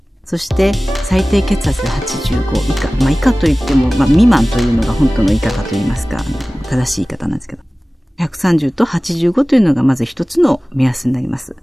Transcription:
0.51 C4 D4 E4 F4 G4 C5 E5 G5 C6, kick
0.73 D1, open hi-hat
0.88 C4 D4 E4 F4 G4 D5
0.96 F4, clap
1.11 C2, kick
1.19 C4 D4 E4 F4 G4, cross-stick, open hi-hat
1.35 G5
1.41 D1 C4 D4 E4 F4 G4
1.64 D1, kick, open hi-hat
1.79 C5
1.87 D1 C4 D4 E4 F4 G4, clap
2.02 A4, cross-stick
2.10 C4 D4 E4 F4 G4, open hi-hat
2.24 D1
2.32 A3 C4 D4 F4 G4 D5 A5, kick
2.52 G1 A4, open hi-hat
2.70 A3 C4 D4 F4 G4
2.78 clap
2.92 F1
3.00 A3 C4 D4 F4 G4, open hi-hat
3.23 G1 A3 C4 D4 F4 A4
3.46 G1, kick, open hi-hat
3.61 A3 C4 D4 F4 G4
3.69 G1 G4, clap
3.84 kick
3.91 G3 B3 D4 E4 G4 B4 E5 G5 B5, cross-stick, open hi-hat
4.06 E1 B4
4.12 G3 B3 D4 E4 G4 E5, kick
4.29 B4
4.37 E1, open hi-hat
4.51 G3 B3 D4 E4 G4 D5
4.60 clap
4.74 D1, kick
4.82 G3 B3 D4 E4 G4, cross-stick, open hi-hat
5.05 E1 G3 B3 D4 E4 G4
5.28 E1, kick, open hi-hat
5.42 B4
5.50 E1 G3 B3 D4 E4 G4, clap
5.65 A4, cross-stick
5.73 G3 B3 D4 E4 G4, open hi-hat
5.88 E1
5.96 A3 B3 D4 E4 G4, kick
6.19 A1, open hi-hat
6.33 A3 B3 D4 E4 G4
6.41 clap
6.56 G1
6.64 A3 B3 D4 E4 G4, open hi-hat
6.79 G4
6.87 A1 A3 B3 D4 E4 G4 A4
7.02 G4
7.10 A1 A3 B3 D4 E4 G4, kick, open hi-hat
7.25 B4
7.32 A1 B4, clap
7.47 A3 B3 D4 E4 G4, kick
7.55 cross-stick, open hi-hat
7.70 A1

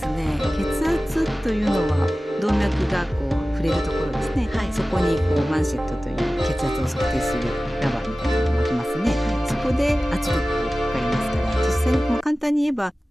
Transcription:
Already playing: C4 D4 F4 A4
0.03 F1, ride, tabla na
0.24 snare, tabla na, tabla ge
0.39 D#3 C4, tabla na
0.44 F1 D4 G4, kick, ride
0.49 A4
0.66 tabla na
0.85 F1, snare, ride, tabla na
1.08 snare, tabla na
1.26 snare, ride, tabla na
1.48 ride
1.62 D#3 C4
1.67 D#1 D4 G4, ride, tabla na
1.71 A4
1.89 F2, ride, tabla na
2.08 ride, tabla na
2.30 tabla na
2.48 C2 D#4, snare, ride, tabla na
2.60 snare, ride
2.70 snare, ride, tabla na
2.80 snare, ride
2.89 F1, snare, ride, tabla na
3.12 kick
3.31 A1 D4, kick, ride, tabla na
3.53 tabla na
3.68 D#3 C4
3.72 F1 G4, kick, ride, tabla na
3.78 A4
3.94 tabla na
4.13 F1, snare, ride, tabla na
4.35 kick, tabla na
4.54 A3, kick, ride, tabla na
4.76 snare, ride, tabla na
4.91 D#3 C4
4.95 D#1 G4, kick, tabla na
5.00 A4
5.17 F2, kick, ride, tabla na
5.36 D4, snare, ride, tabla na, tabla ge
5.58 kick, tabla na
5.77 F1, tabla na
6.00 tabla na
6.18 F4, snare, ride, tabla na
6.37 C4 D#4 G4, kick
6.42 A4
6.57 C4 D#4 G4, ride, tabla na
6.61 C5
6.81 snare, tabla na, tabla ge
6.96 C4 D4 D6
7.00 D1 D4 F4 C5 F5, kick, crash, ride
7.05 A4
7.41 D1, snare, ride
7.66 snare
7.82 snare, ride
8.05 ride
8.19 C4 D4
8.24 C2 D4 F4 A4, ride
8.45 D2, ride
8.65 ride
9.06 A1 D4, open hi-hat
9.29 ride
9.47 D1, snare, ride
9.70 kick
9.89 F1 D4, kick, ride
10.25 C4 D4
10.30 D1 F4 A4, kick, ride
10.70 D1, ride
10.95 snare
11.12 A3, snare, ride
11.34 kick
11.47 C4 D4
11.52 C2 F4, ride
11.57 A4
11.75 D2
11.94 D4, kick, ride

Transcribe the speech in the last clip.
そうですね。血圧というのは、動脈がこう触れるところですね。はい、そこにこうマンシェットという血圧を測定するラバーみたいなのを巻きますね。はい、そこで圧力を測りますから、実際にまあ簡単に言えば